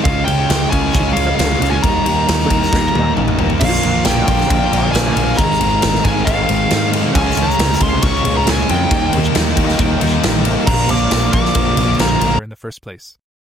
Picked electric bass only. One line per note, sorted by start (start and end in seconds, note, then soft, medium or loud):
0.05 0.21 C#2 loud
0.27 0.43 C#2 medium
0.50 0.65 C#2 loud
0.72 0.88 C#2 medium
0.94 1.10 C#2 medium
1.16 1.32 C#2 medium
1.39 1.55 C#2 loud
1.62 1.77 C#2 loud
1.83 1.99 D#2 medium
2.06 2.22 D#2 medium
2.29 2.44 D#2 medium
2.50 2.66 D#2 medium
2.72 2.88 D#2 loud
2.95 3.11 D#2 loud
3.18 3.48 A1 loud
3.61 3.77 A#1 medium
3.84 3.99 A#1 medium
4.06 4.22 A#1 medium
4.28 4.43 A#1 medium
4.50 4.66 A#1 loud
4.72 4.87 A#1 medium
4.94 5.10 A#1 loud
5.16 5.32 A#1 loud
5.38 5.54 G#1 medium
5.61 5.76 G#1 medium
5.83 5.98 G#1 medium
6.05 6.20 G#1 medium
6.27 6.42 G#1 medium
6.49 6.64 G#1 loud
6.72 7.03 G#2 medium
7.15 7.30 C#2 medium
7.37 7.53 C#2 medium
7.59 7.74 C#2 medium
7.81 7.96 C#2 medium
8.03 8.18 C#2 loud
8.26 8.41 C#2 loud
8.48 8.63 C#2 medium
8.70 8.85 F2 loud
8.91 9.06 D#2 loud
9.13 9.28 D#2 medium
9.36 9.51 D#2 loud
9.57 9.72 D#2 loud
9.79 9.94 D#2 loud
10.02 10.17 D#2 medium
10.24 10.55 A1 loud
10.67 10.83 A#1 loud
10.90 11.05 A#1 medium
11.11 11.27 A#1 loud
11.33 11.49 A#1 loud
11.55 11.71 A#1 medium
11.77 11.93 A#1 loud
11.99 12.15 A#1 loud
12.22 12.37 A#1 loud